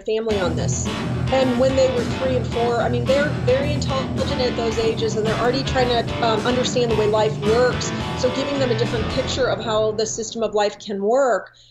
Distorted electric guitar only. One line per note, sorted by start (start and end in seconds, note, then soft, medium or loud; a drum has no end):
0.30 0.43 E2 loud
0.30 0.43 B2 loud
0.44 0.57 E2 medium
0.44 0.58 B2 medium
0.59 0.71 E2 medium
0.59 0.71 B2 medium
0.72 0.86 E2 medium
0.72 0.85 B2 medium
0.85 0.98 A2 medium
0.85 0.99 E3 loud
1.00 1.13 E2 medium
1.00 1.13 B2 medium
1.14 1.28 E2 medium
1.14 1.26 B2 medium
1.26 1.54 A#2 medium
1.26 1.54 F3 loud
1.26 1.54 A#3 loud
1.55 1.67 E2 medium
1.55 1.68 B2 medium
1.68 1.95 E2 medium
1.68 1.96 B2 medium
1.68 1.96 E3 loud
1.97 2.10 E2 medium
1.97 2.10 B2 medium
2.10 2.23 G2 medium
2.10 2.23 D3 loud
2.24 2.46 E2 medium
2.24 2.46 B2 medium
2.51 2.64 A2 medium
2.51 2.65 E3 medium
2.66 muted distorted electric guitar stroke medium
2.80 3.02 E2 medium
2.80 3.02 B2 medium
3.06 3.19 D3 medium
3.06 3.19 A3 loud
3.21 3.33 E2 medium
3.21 3.33 B2 medium
3.34 3.46 E2 medium
3.34 3.47 B2 medium
3.47 3.60 E2 medium
3.47 3.60 B2 loud
3.61 3.75 E2 medium
3.61 3.75 B2 medium
3.76 3.89 E2 medium
3.76 3.88 B2 medium
3.89 4.02 A2 medium
3.89 4.02 E3 loud
4.03 4.15 E2 medium
4.03 4.16 B2 medium
4.17 4.30 E2 medium
4.17 4.29 B2 medium
4.29 4.70 D3 medium
4.29 4.70 A3 loud
4.29 4.71 D4 loud
4.71 4.84 G2 loud
4.71 4.84 D3 loud
4.85 4.97 G2 medium
4.85 4.97 D3 medium
4.98 5.10 G2 medium
4.98 5.10 D3 medium
5.11 5.26 G2 medium
5.11 5.25 D3 medium
5.25 5.39 B2 loud
5.25 5.39 F#3 loud
5.39 5.52 G2 medium
5.39 5.52 D3 medium
5.53 5.67 G2 medium
5.53 5.65 D3 medium
5.65 5.93 C#3 medium
5.65 5.93 G#3 loud
5.65 5.94 C#4 loud
5.94 6.06 G2 medium
5.94 6.07 D3 medium
6.07 6.34 G2 medium
6.07 6.35 D3 medium
6.07 6.35 G3 loud
6.35 6.49 G2 medium
6.35 6.47 D3 medium
6.48 6.62 A2 medium
6.48 6.62 E3 loud
6.62 6.85 G2 medium
6.62 6.85 D3 medium
6.89 7.03 B2 loud
6.89 7.03 F#3 loud
7.03 muted distorted electric guitar stroke medium
7.16 7.39 G2 medium
7.16 7.39 D3 medium
7.43 7.57 E3 medium
7.43 7.57 B3 loud
7.57 7.72 G2 medium
7.57 7.71 D3 medium
7.71 7.99 A2 medium
7.71 7.98 E3 loud
7.71 7.99 A3 loud
7.99 8.25 E2 medium
7.99 8.25 B2 loud
7.99 8.26 E3 loud
8.25 8.53 G2 medium
8.25 8.53 D3 loud
8.25 8.53 G3 loud
8.53 8.81 A2 medium
8.53 8.81 E3 medium
8.53 8.81 A3 loud
8.81 8.95 G2 medium
8.81 8.95 D3 loud
8.95 9.08 E3 loud
8.95 9.08 B3 loud
9.08 9.31 E2 medium
9.08 9.31 B2 loud
9.08 9.32 E3 loud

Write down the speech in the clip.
family on this. And when they were three and four, I mean, they're very intelligent at those ages and they're already trying to um, understand the way life works. So, giving them a different picture of how the system of life can work